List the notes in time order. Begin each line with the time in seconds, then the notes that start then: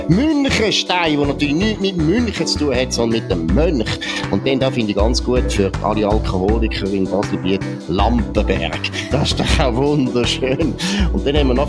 Already playing: G3 D4 E4 F#4 E5
0.11 D2, closed hi-hat, tambourine
0.30 closed hi-hat, tambourine
0.48 E2 G3 D4 E4 F#4 B4, closed hi-hat, tambourine
0.86 closed hi-hat, tambourine
1.05 G3 D4 E4 F#4 B4, muted slap bass stroke, closed hi-hat, tambourine
1.23 E1, closed hi-hat, tambourine
1.42 G3 D4 E4 F#4 B4, closed hi-hat
1.60 E1, closed hi-hat, tambourine
1.81 closed hi-hat, tambourine
1.98 D2 G3 D4 E4 F#4 B4, closed hi-hat, tambourine
2.18 E2, closed hi-hat
2.36 G3 D4 E4 F#4 A4, closed hi-hat, tambourine
2.55 E2, closed hi-hat, tambourine
2.73 B1, closed hi-hat, tambourine
2.93 G3 D4 E4 F#4 E5, closed hi-hat
3.11 B2, closed hi-hat, tambourine
3.30 E1, closed hi-hat, tambourine
3.48 C2 G3 C4 D4 E4 B4, kick, closed hi-hat, tambourine
3.86 closed hi-hat, tambourine
4.05 G3 C4 D4 E4 B4, closed hi-hat, tambourine
4.23 C3, clap, closed hi-hat, tambourine
4.42 G3 C4 D4 E4 B4
4.61 C3, closed hi-hat, tambourine
4.80 closed hi-hat, tambourine
4.98 G3 C4 D4 E4 B4, kick, closed hi-hat, tambourine
5.18 closed hi-hat
5.35 C3 G3 C4 D4 E4 A4, kick, closed hi-hat, tambourine
5.55 G2, closed hi-hat, tambourine
5.73 G1, clap, closed hi-hat, tambourine
5.92 G3 C4 D4 E4 D5, closed hi-hat
6.10 G1, kick, closed hi-hat, tambourine
6.30 closed hi-hat, tambourine
6.48 C2 G3 C4 D4 E4 B4, kick, closed hi-hat, tambourine
6.86 closed hi-hat, tambourine
7.05 G3 C4 D4 E4 B4, muted slap bass stroke, closed hi-hat, tambourine
7.23 C3, clap, closed hi-hat, tambourine
7.42 G3 C4 D4 E4 B4
7.61 C3, closed hi-hat, tambourine
7.80 closed hi-hat, tambourine
7.98 G2 G3 C4 D4 E4 B4, kick, closed hi-hat, tambourine
8.18 C2, closed hi-hat
8.35 G3 C4 D4 E4 A4, kick, closed hi-hat, tambourine
8.55 C2, closed hi-hat, tambourine
8.73 G2, clap, closed hi-hat, tambourine
8.92 G3 D4 E4 F#4 E5, closed hi-hat
9.10 E2, closed hi-hat, tambourine
9.30 E1, closed hi-hat, tambourine
9.48 E2 G3 D4 E4 F#4 B4, kick, closed hi-hat, tambourine
9.86 closed hi-hat, tambourine
10.05 G3 D4 E4 F#4 B4, closed hi-hat, tambourine
10.23 E1, clap, closed hi-hat, tambourine
10.42 G3 D4 E4 F#4 B4
10.61 E1, closed hi-hat, tambourine
10.81 closed hi-hat, tambourine
10.98 G3 D4 E4 F#4 B4, kick, closed hi-hat, tambourine
11.17 closed hi-hat
11.35 E1 G3 D4 E4 F#4 A4, kick, closed hi-hat, tambourine
11.55 B1, closed hi-hat, tambourine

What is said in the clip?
Münchenstein, wo natürlich nichts mit München zu tun hat, sondern mit dem Mönch. Und den da finde ich ganz gut für alle Alkoholiker in Baselbiet Lampenberg. Das ist doch auch wunderschön. Und dann haben wir noch